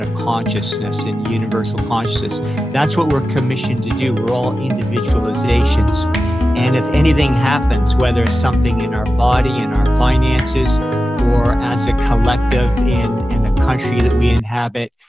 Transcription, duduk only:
5.08 B3
5.35 C#4
5.60 D#4
6.13 E4
6.66 D#4
7.20 C#4
7.74 B3
9.33 C#4
9.85 D#4
10.39 E4
10.66 D#4
11.18 C#4
13.58 E4
13.83 F#4

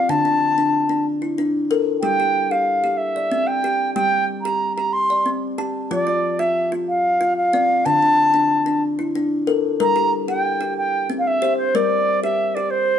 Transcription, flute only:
Already playing: F5
0.09 A5
2.01 G5
2.51 F5
2.97 E5
3.47 G5
3.94 G5
4.41 A#5
4.75 A#5
4.93 C6
5.92 D5
6.39 E5
6.88 F5
7.37 F5
7.85 A5
9.81 A#5
10.29 G5
10.78 G5
11.19 F5
11.27 E5
11.57 C5
11.75 D5
12.23 E5
12.55 D5
12.70 C5

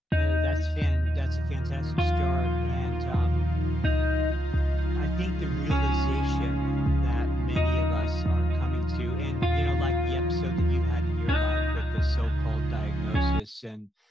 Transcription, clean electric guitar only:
0.12 D#4
1.98 F4
3.84 D#4
5.71 C#4
7.56 D#4
9.43 F4
11.29 D#4
13.15 C#4

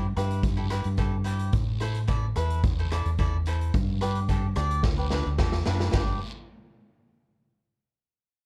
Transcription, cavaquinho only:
0.16 E4 G4 B4
0.57 E4 G4 A4
0.70 E4 G4 B4
0.98 E4 G4 A4
1.24 E4 G4 C5
1.81 E4 A4 C5
2.07 E4 A4 D5
2.37 E4 A4 B4
2.79 E4 A4 C5
2.92 E4 A4 D5
3.19 E4 A4 D5
3.47 E4 A4 C5
4.01 D4 G4 B4
4.28 D4 G4 A4
4.56 D4 G4 D5
4.98 D4 G4 B4
5.11 D4 G4 B4
5.38 D4 G4 A4
5.65 D4 G4 B4
5.93 D4 G4 B4

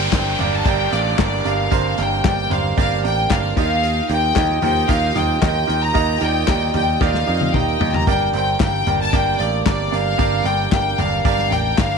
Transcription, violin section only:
Already playing: G5
0.15 G5
0.54 A5
0.68 G5
0.93 D5
1.21 D5
1.48 F5
2.00 G5
2.27 G5
2.53 F5
2.77 F5
3.05 G5
3.31 F5
3.58 F5
4.11 G5
4.64 G5
4.89 F5
5.17 G5
5.44 G5
5.82 A#5
6.23 G5
6.75 G5
7.03 F5
7.56 G5
7.95 A#5
8.08 G5
8.34 G5
8.61 G5
9.01 A5
9.14 G5
9.40 D5
9.67 D5
9.93 F5
10.45 G5
10.73 G5
10.99 F5
11.26 F5
11.52 G5
11.79 F5

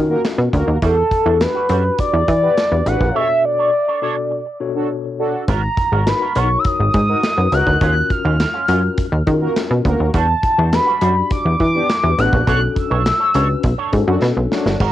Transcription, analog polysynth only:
0.09 A#3 F#4 A#4
0.53 A#3 F#4 A#4
2.42 B3 G4 B4
2.86 D4 F#4 B4
4.75 D4 F#4 A4
5.19 D4 F#4 A4
7.09 D#4 F#4 A#4
7.52 D#4 F#4 A#4
9.41 A#3 F#4 A#4
9.85 A#3 F#4 A#4
11.75 B3 D4 G4
12.18 B3 D4 F#4
14.07 F#3 D4 F#4
14.51 F#3 D4 F#4

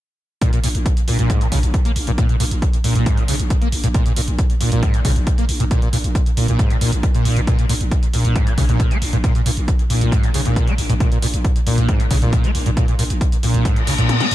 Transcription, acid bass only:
0.41 A#2
0.53 A#2
0.64 A#2
1.08 A#2
1.19 A#2
1.30 G#2
1.41 A#2
1.52 C#3
1.85 A#3
2.07 A#2
2.18 A#2
2.29 A#2
2.40 A#2
2.84 A#2
2.95 A#2
3.06 G#2
3.17 A#2
3.28 C#3
3.62 A#3
3.84 A#2
3.94 A#2
4.06 A#2
4.17 A#2
4.61 A#2
4.72 A#2
4.83 G#2
4.94 A#2
5.05 C#3
5.38 A#3
5.60 A#2
5.71 A#2
5.82 A#2
5.93 A#2
6.37 A#2
6.48 A#2
6.59 G#2
6.70 A#2
6.81 A#2
7.15 A#2
7.37 B2
7.47 A#2
7.59 A#2
7.69 A#2
8.13 A#2
8.36 G#2
8.47 A#2
8.58 C#3
8.69 A#2
8.91 A#3
9.13 A#2
9.24 A#2
9.35 A#2
9.46 A#2
9.90 A#2
10.12 G#2
10.23 A#2
10.34 C#3
10.45 A#2
10.67 A#3
10.90 A#2
11.00 A#2
11.12 A#2
11.22 A#2
11.67 A#2
11.89 G#2
12.00 A#2
12.11 C#3
12.22 A#2
12.44 A#3
12.66 A#2
12.77 A#2
12.88 A#2
12.99 A#2
13.43 A#2
13.65 G#2
13.76 A#2
13.87 C#3
13.98 A#2
14.20 A#3

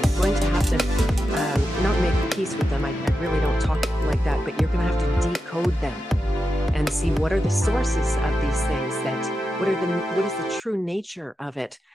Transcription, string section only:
Already playing: D3 F4
0.04 G3 B3
1.56 C3 G3 A3 E4
4.40 D3 C4 F4
6.11 D3 G3 B3
7.63 C3 G3 A3 E4

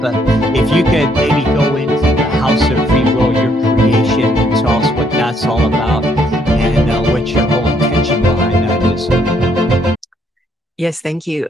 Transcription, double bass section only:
0.28 A1
0.57 A1
0.87 A1
1.16 D2
1.46 D2
2.04 D2
2.32 D2
2.62 D2
2.90 A1
3.19 A1
3.78 A1
4.08 A1
4.37 A1
4.67 D2
4.97 D2
5.58 D2
5.88 D2
6.17 D2
6.47 D2
6.76 D2
7.06 D2
7.35 D2
7.65 D2
7.94 D2
8.23 F1
8.52 F1
8.82 F1
9.11 F1
9.41 F1
9.70 F1

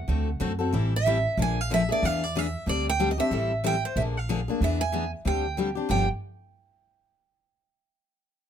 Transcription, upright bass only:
0.08 D2
0.41 F#2
0.73 A1
1.37 A#1
2.03 E2
2.67 D2
3.31 A1
3.96 A#1
4.61 E2
5.25 D2
5.90 G1

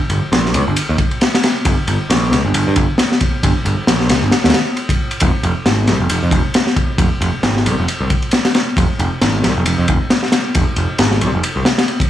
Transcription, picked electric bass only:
0.10 G1
0.23 muted picked electric bass stroke
0.32 A#1
0.54 C#2
0.67 G1
0.89 D#2
1.65 G1
1.88 G1
2.10 A#1
2.32 C#2
2.45 G1
2.54 G1
2.67 G2
2.76 G1
3.43 G1
3.65 G1
3.77 muted picked electric bass stroke
3.87 A#1
4.09 C#2
4.22 G1
4.45 D#2
5.22 F1
5.43 F1
5.66 G#1
5.88 C2
6.00 F1
6.10 F1
6.23 F2
6.31 F1
6.98 F1
7.21 F1
7.34 muted picked electric bass stroke
7.43 G#1
7.66 C2
7.79 F1
8.01 C2
8.77 F1
8.99 F1
9.22 G#1
9.44 C2
9.56 F1
9.66 F1
9.78 F2
9.89 F1
10.55 F1
10.76 F1
10.99 G#1
11.21 C2
11.34 F1
11.56 C2

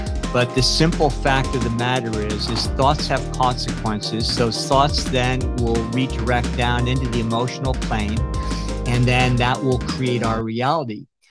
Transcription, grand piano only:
Already playing: F3 G#3 F4 G4 D#5
0.40 F3 F4 G4 G#4 D#5
1.25 F3 G#3 F4 G4
1.29 D#5
1.78 F3 F4 G4 G#4 D#5
2.63 D#3 F4 G4
2.67 D5
3.15 D#3 D#4 F4 G4 D5
4.01 D#3 F4 G4
4.05 D5
4.54 D#3 D#4 F4 G4 D5
5.38 C3 G3 D#4 F4 A#4
5.43 D5
5.91 C3 G3 D#4 F4 A#4 D5
6.76 C3 G3 D#4 F4 A#4
6.81 D5
7.29 C3 G3 D#4 F4 A#4 D5
8.14 G#3 D#4 G4 A#4
8.19 C5
8.67 G#3 D#4 G4 A#4 C5
9.52 G#3 D#4 G4 A#4
9.57 C5
10.05 G#3 D#4 G4 A#4 C5

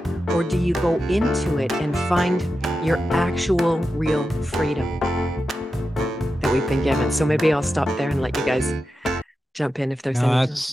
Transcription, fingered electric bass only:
0.05 F2
0.16 F2
0.52 C2
0.63 D2
0.76 C2
0.99 C2
1.11 C#2
1.22 D2
1.58 A2
1.81 muted fingered electric bass stroke
1.93 F2
2.41 F2
2.51 C2
2.63 D2
2.87 D#2
2.99 E2
3.12 F1
3.46 C2
3.70 muted fingered electric bass stroke
3.83 A1
4.30 A1
4.41 E1
4.53 F1
4.78 D#1
4.90 E1
5.01 F1
5.37 C2
5.61 muted fingered electric bass stroke
5.73 A1
6.21 A1
6.33 E1
6.44 F1
6.68 C2
6.81 C#2
6.92 D2
7.29 A2
7.52 muted fingered electric bass stroke
7.64 F2
8.11 F2
8.22 C2
8.46 muted fingered electric bass stroke
8.59 D2
9.06 F1

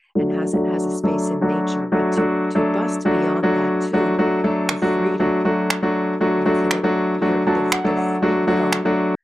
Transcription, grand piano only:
0.15 F#3 A3 D4 F#4
0.53 F#3 A3 D4 F#4
1.04 F#3 A3 D4 A4
1.41 F#3 A3 D4 F#4
1.92 F#3 A3 D4 F#4
2.17 F#3 A3 D4 F#4
2.55 F#3 A3 D4 A4
3.05 F#3 A3 D4 F#4
3.43 F#3 A3 D4 F#4
3.93 F#3 A3 D4 F#4
4.19 F#3 A3 D4 F#4
4.44 F#3 A3 D4 A4
4.82 F#3 A3 D4 F#4
5.20 F#3 A3 D4 F#4
5.45 F#3 A3 D4 F#4
5.82 F#3 A3 D4 F#4
6.21 F#3 A3 D4 F#4
6.46 F#3 A3 D4 F#4
6.83 F#3 A3 D4 F#4
7.21 F#3 A3 D4 F#4
7.47 F#3 A3 D4 F#4 A5
7.72 F#5
7.84 F#3 A3 D4 A4
7.97 F#5
8.22 F#3 A3 D4 F#4
8.47 F#3 A3 D4 F#4
8.85 F#3 A3 D4 F#4

